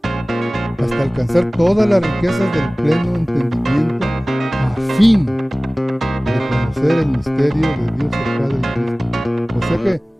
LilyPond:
<<
  \new Staff \with { instrumentName = "Clean electric guitar" } { \time 4/4 \key bes \dorian \tempo 4 = 121 <aes des' f' c''>16 r16 <aes des' f' c''>16 <aes des' f' des''>16 <aes des' f' c''>16 r8 <aes des' f' c''>16 r2 | <aes des' f' c''>16 r16 <aes des' f' des''>16 <aes des' f' c''>16 <aes des' f' c''>16 r8 <aes des' f' des''>16 r4 r16 <aes des' f' c''>16 r8 | <bes ees' g' c''>16 r16 <bes ees' g' c''>16 <bes ees' g' ees''>16 <bes ees' g' c''>16 r8 <bes ees' g' c''>16 r2 | <bes ees' g' c''>16 r16 <bes ees' g' ees''>16 <bes ees' g' c''>16 <bes ees' g' c''>16 r8 <bes ees' g' ees''>16 r4 r16 <bes ees' g' c''>16 r8 |
r16 <aes des' f' c''>16 <aes des' f' c''>16 r8 <aes des' f' c''>16 r8. <aes des' f' des''>16 r8. <aes des' f' c''>16 r8 | }
  \new Staff \with { instrumentName = "Picked electric bass" } { \clef bass \time 4/4 \key bes \dorian bes,,8 bes,8 bes,,8 bes,8 bes,,8 bes,8 bes,,8 bes,8 | bes,,8 bes,8 bes,,8 bes,8 bes,,8 bes,8 bes,,8 bes,8 | c,8 c8 c,8 c8 c,8 c8 c,8 c8 | c,8 c8 c,8 c8 c,8 c8 c,8 a,,8 |
bes,,8 bes,8 bes,,8 bes,8 bes,,8 bes,8 bes,,8 bes,8 | }
>>